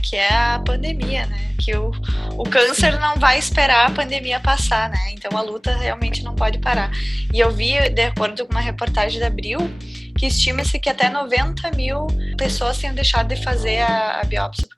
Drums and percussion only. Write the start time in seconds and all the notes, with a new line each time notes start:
0.30 kick, closed hi-hat
0.66 kick, closed hi-hat
1.02 snare, closed hi-hat
1.24 closed hi-hat
1.38 open hi-hat
1.59 kick
1.73 kick, closed hi-hat
2.08 kick, closed hi-hat
2.31 closed hi-hat
2.45 snare, closed hi-hat
2.80 kick, closed hi-hat
3.16 kick, closed hi-hat
3.52 kick, closed hi-hat
3.88 snare, closed hi-hat
4.09 closed hi-hat
4.24 open hi-hat
4.45 kick
4.58 kick, closed hi-hat
4.94 kick, closed hi-hat
5.17 closed hi-hat
5.31 snare, closed hi-hat
5.66 kick, closed hi-hat
6.02 kick, closed hi-hat
6.37 kick, closed hi-hat
6.73 snare, closed hi-hat
6.95 closed hi-hat
7.09 open hi-hat
7.30 kick
7.44 kick, closed hi-hat
7.80 kick, closed hi-hat
8.02 closed hi-hat
8.16 snare, closed hi-hat
8.51 kick, closed hi-hat
8.87 kick, closed hi-hat
9.08 closed hi-hat
9.23 kick, closed hi-hat
9.59 snare, closed hi-hat
9.81 closed hi-hat
9.95 closed hi-hat
10.16 kick
10.30 kick, closed hi-hat
10.65 kick, closed hi-hat
10.88 snare, closed hi-hat
11.02 snare, closed hi-hat
11.37 kick, closed hi-hat
11.73 kick, closed hi-hat
12.09 kick, closed hi-hat
12.45 snare, closed hi-hat
12.66 closed hi-hat
12.81 open hi-hat
13.02 kick
13.16 kick, closed hi-hat
13.51 kick, closed hi-hat
13.74 closed hi-hat
13.88 snare, closed hi-hat
14.23 kick, closed hi-hat
14.59 kick, closed hi-hat